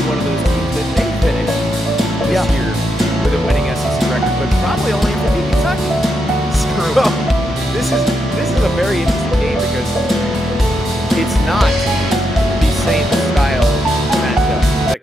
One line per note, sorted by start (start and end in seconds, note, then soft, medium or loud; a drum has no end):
0.00 0.16 C2 medium
0.00 0.20 E3 medium
0.00 0.19 C4 medium
0.00 0.21 E4 medium
0.00 0.21 G4 medium
0.00 0.46 D5 medium
0.20 0.42 A1 medium
0.20 0.46 E3 medium
0.20 0.45 C4 medium
0.20 0.47 E4 medium
0.20 0.46 G4 medium
0.20 closed hi-hat medium
0.45 0.67 E2 medium
0.45 0.97 E3 medium
0.45 0.97 C4 medium
0.45 0.98 E4 medium
0.45 0.98 G4 loud
0.45 0.97 C5 medium
0.45 kick medium
0.45 closed hi-hat medium
0.71 0.92 C2 medium
0.71 closed hi-hat medium
0.97 1.18 G#1 medium
0.97 1.22 E3 medium
0.97 1.21 C4 medium
0.97 1.23 E4 medium
0.97 1.21 G4 medium
0.97 1.20 E5 medium
0.97 kick medium
0.97 snare loud
0.97 closed hi-hat medium
0.97 tambourine loud
1.22 1.43 A1 medium
1.22 1.47 E3 medium
1.22 1.48 A3 medium
1.22 1.47 C#4 medium
1.22 1.48 A4 medium
1.22 1.46 B4 medium
1.22 kick medium
1.22 closed hi-hat medium
1.47 1.68 A1 medium
1.47 1.99 E3 medium
1.47 1.99 A3 medium
1.47 1.98 C#4 medium
1.47 2.00 A4 medium
1.47 1.87 C#5 medium
1.47 closed hi-hat medium
1.72 1.94 A1 medium
1.72 closed hi-hat medium
1.86 2.25 D5 medium
1.98 2.19 A1 medium
1.98 2.24 E3 medium
1.98 2.24 A3 medium
1.98 2.24 C#4 medium
1.98 2.25 A4 medium
1.98 snare medium
1.98 closed hi-hat medium
1.98 tambourine medium
2.21 2.45 A1 medium
2.21 2.48 E3 medium
2.21 2.69 C#5 medium
2.21 closed hi-hat medium
2.25 2.49 A3 medium
2.25 2.48 C#4 medium
2.25 2.50 A4 medium
2.48 2.70 A1 medium
2.48 2.98 E3 medium
2.48 2.99 A3 medium
2.48 2.98 C#4 medium
2.48 2.99 A4 medium
2.48 kick medium
2.48 closed hi-hat medium
2.74 2.95 A1 medium
2.74 closed hi-hat medium
2.98 3.21 A1 medium
2.98 3.25 E3 medium
2.98 3.26 A3 medium
2.98 3.25 C#4 medium
2.98 3.26 A4 medium
2.98 snare loud
2.98 closed hi-hat medium
2.98 tambourine loud
3.25 3.46 E2 medium
3.25 3.50 E3 medium
3.25 3.50 A3 medium
3.25 3.49 C#4 medium
3.25 3.51 A4 medium
3.25 3.51 B4 medium
3.25 kick medium
3.25 closed hi-hat medium
3.47 3.71 D2 medium
3.47 4.01 F#3 medium
3.47 4.01 A3 medium
3.47 3.88 D5 medium
3.47 kick loud
3.47 closed hi-hat medium
3.51 4.02 D4 medium
3.51 4.03 F#4 medium
3.75 3.96 D2 medium
3.75 closed hi-hat medium
3.84 4.25 E5 medium
4.01 4.22 D2 medium
4.01 4.25 F#3 medium
4.01 4.26 A3 medium
4.01 4.27 D4 medium
4.01 4.27 F#4 medium
4.01 snare loud
4.01 closed hi-hat medium
4.01 tambourine loud
4.23 4.47 B1 medium
4.23 4.71 F#5 loud
4.23 closed hi-hat soft
4.27 4.51 F#3 medium
4.27 4.51 A3 medium
4.27 4.52 D4 medium
4.27 4.52 F#4 medium
4.51 4.73 F#2 medium
4.51 5.01 F#3 medium
4.51 5.02 A3 medium
4.51 5.02 D4 loud
4.51 5.03 F#4 loud
4.51 kick medium
4.51 closed hi-hat medium
4.77 4.98 D2 medium
4.77 closed hi-hat medium
5.02 5.23 D2 medium
5.02 5.26 F#3 medium
5.02 5.27 A3 medium
5.02 5.28 D4 medium
5.02 5.27 F#4 medium
5.02 kick medium
5.02 snare medium
5.02 closed hi-hat medium
5.02 tambourine loud
5.18 5.26 D5 soft
5.26 5.49 D2 medium
5.26 5.52 F#3 medium
5.26 5.53 A3 medium
5.26 5.53 D4 medium
5.26 5.53 F#4 medium
5.26 5.53 C#5 medium
5.26 kick medium
5.26 closed hi-hat medium
5.52 5.74 D2 medium
5.52 6.03 F#3 medium
5.52 6.04 A3 medium
5.52 6.04 D4 medium
5.52 6.04 F#4 medium
5.52 5.88 D5 medium
5.52 kick loud
5.52 closed hi-hat medium
5.78 5.99 D2 medium
5.78 closed hi-hat medium
5.90 6.29 E5 medium
6.03 6.24 D2 medium
6.03 6.28 F#3 medium
6.03 6.29 A3 medium
6.03 6.30 D4 medium
6.03 6.30 F#4 medium
6.03 snare medium
6.03 closed hi-hat medium
6.03 tambourine medium
6.28 6.50 D2 medium
6.28 6.54 F#3 medium
6.28 6.54 A3 medium
6.28 6.55 D4 medium
6.28 6.55 F#4 medium
6.28 6.76 F#5 medium
6.28 closed hi-hat medium
6.54 6.75 D2 medium
6.54 7.05 F#3 medium
6.54 7.05 A3 medium
6.54 7.06 D4 medium
6.54 7.06 F#4 loud
6.54 kick medium
6.54 closed hi-hat medium
6.79 7.00 D2 medium
6.79 closed hi-hat medium
7.04 7.26 D2 medium
7.04 7.29 F#3 medium
7.04 7.29 A3 medium
7.04 7.30 D4 medium
7.04 7.30 F#4 medium
7.04 snare loud
7.04 closed hi-hat medium
7.04 tambourine medium
7.27 7.51 C2 medium
7.27 7.55 G3 medium
7.27 7.56 C4 medium
7.27 7.94 E5 medium
7.27 kick medium
7.27 closed hi-hat medium
7.31 7.57 E4 medium
7.31 7.56 G4 medium
7.56 7.77 C2 medium
7.56 8.05 G3 medium
7.56 8.05 C4 medium
7.56 8.06 E4 medium
7.56 8.06 G4 medium
7.56 closed hi-hat medium
7.81 8.02 C2 medium
7.81 closed hi-hat medium
7.92 8.58 D5 loud
8.06 8.28 C2 medium
8.06 8.31 G3 medium
8.06 8.31 C4 medium
8.06 8.32 E4 medium
8.06 8.32 G4 medium
8.06 snare medium
8.06 closed hi-hat medium
8.06 tambourine medium
8.32 8.53 A1 medium
8.32 8.56 G3 medium
8.32 8.57 C4 medium
8.32 8.57 E4 medium
8.32 8.58 G4 medium
8.32 closed hi-hat soft
8.56 8.78 E2 medium
8.56 9.06 G3 medium
8.56 9.07 C4 medium
8.56 9.07 E4 loud
8.56 9.07 G4 loud
8.56 9.08 C5 medium
8.56 kick medium
8.56 closed hi-hat medium
8.82 9.03 C2 medium
8.82 closed hi-hat medium
9.06 9.29 D#2 medium
9.06 9.31 G3 medium
9.06 9.31 C4 medium
9.06 9.32 E4 medium
9.06 9.32 G4 medium
9.06 9.33 E5 medium
9.06 kick medium
9.06 snare loud
9.06 closed hi-hat medium
9.06 tambourine loud
9.31 9.54 E1 medium
9.31 9.58 B3 medium
9.31 9.58 E4 medium
9.31 9.59 A4 medium
9.31 9.58 B4 medium
9.31 kick medium
9.31 closed hi-hat medium
9.56 9.80 E1 medium
9.56 10.08 B3 medium
9.56 10.08 E4 medium
9.56 9.96 D5 medium
9.56 closed hi-hat medium
9.60 10.09 A4 medium
9.84 10.05 E1 medium
9.84 closed hi-hat medium
9.96 10.09 C#5 medium
10.09 10.30 E1 medium
10.09 10.34 B3 medium
10.09 10.34 E4 medium
10.09 10.34 A4 medium
10.09 10.48 B4 medium
10.09 snare medium
10.09 closed hi-hat medium
10.09 tambourine loud
10.34 10.55 E1 medium
10.34 10.58 B3 medium
10.34 10.58 E4 medium
10.34 10.59 A4 medium
10.34 closed hi-hat medium
10.49 10.58 B4 soft
10.59 10.81 E1 medium
10.59 11.09 B3 medium
10.59 11.09 E4 loud
10.59 11.10 A4 medium
10.59 11.32 A4 medium
10.59 kick medium
10.59 closed hi-hat medium
10.85 11.06 E1 medium
10.85 closed hi-hat medium
11.10 11.31 E1 medium
11.10 11.34 B3 medium
11.10 11.35 E4 medium
11.10 11.36 A4 medium
11.10 snare loud
11.10 closed hi-hat medium
11.10 tambourine loud
11.36 11.56 E1 medium
11.36 11.59 B3 medium
11.36 11.59 E4 medium
11.36 11.60 A4 medium
11.36 kick medium
11.36 closed hi-hat medium
11.60 11.80 F#1 medium
11.60 13.59 C#3 medium
11.60 11.84 F#3 medium
11.60 14.94 A3 medium
11.60 11.85 A3 medium
11.60 11.85 C#4 loud
11.60 13.59 F#4 medium
11.60 11.87 C#5 medium
11.60 kick loud
11.60 crash loud
11.85 12.05 F#1 medium
11.85 12.10 F#3 loud
11.85 12.10 A3 medium
11.85 12.10 C#4 loud
11.85 12.12 G#5 medium
11.85 closed hi-hat medium
12.11 12.30 F#1 medium
12.11 12.36 F#3 medium
12.11 12.37 A3 medium
12.11 12.37 C#4 loud
12.11 12.37 F#5 medium
12.11 snare loud
12.11 closed hi-hat loud
12.11 tambourine loud
12.36 12.56 F#1 medium
12.36 12.61 F#3 medium
12.36 12.62 A3 medium
12.36 12.62 C#4 medium
12.36 12.87 E5 loud
12.36 kick medium
12.36 closed hi-hat medium
12.61 12.81 F#1 loud
12.61 12.86 F#3 loud
12.61 12.87 A3 loud
12.61 12.87 C#4 loud
12.61 kick medium
12.61 closed hi-hat loud
12.75 snare soft
12.86 13.05 F#1 medium
12.86 13.10 F#3 medium
12.86 13.12 A3 medium
12.86 13.12 C#4 loud
12.86 13.12 D5 medium
12.86 closed hi-hat medium
13.11 13.31 E2 loud
13.11 13.35 F#3 medium
13.11 13.37 A3 medium
13.11 13.36 C#4 loud
13.11 13.47 C#5 medium
13.11 snare loud
13.11 closed hi-hat loud
13.11 tambourine loud
13.37 13.56 F#1 medium
13.37 13.60 F#3 medium
13.37 13.62 A3 medium
13.37 13.60 C#4 medium
13.37 kick medium
13.37 closed hi-hat medium
13.60 13.81 D2 medium
13.60 14.94 D3 medium
13.60 13.86 E3 medium
13.60 13.86 A3 medium
13.60 13.87 E4 medium
13.60 14.94 E4 medium
13.60 13.86 D5 medium
13.60 kick loud
13.60 closed hi-hat loud
13.85 14.06 D2 medium
13.85 14.11 E3 medium
13.85 14.12 A3 loud
13.85 14.12 E4 loud
13.85 14.12 A5 loud
13.85 closed hi-hat medium
14.09 14.31 D2 loud
14.09 14.35 E3 loud
14.09 14.36 A3 loud
14.09 14.36 E4 loud
14.09 14.36 G#5 loud
14.09 snare loud
14.09 closed hi-hat loud
14.09 tambourine loud
14.35 14.57 D2 medium
14.35 14.60 E3 medium
14.35 14.61 A3 medium
14.35 14.62 E4 loud
14.35 14.88 F#5 loud
14.35 kick medium
14.35 closed hi-hat medium
14.61 14.81 D2 loud
14.61 14.86 E3 loud
14.61 14.86 A3 loud
14.61 14.87 E4 loud
14.61 kick medium
14.61 closed hi-hat loud
14.86 14.94 D2 medium
14.86 14.94 E3 medium
14.86 14.94 A3 loud
14.86 14.94 E4 medium
14.86 14.94 E5 loud
14.86 closed hi-hat medium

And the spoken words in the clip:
one of those teams that may finish this Yeah. year with a winning SEC record, but probably only if they beat Kentucky. So this is this is a very interesting game because it's not the same style matchup that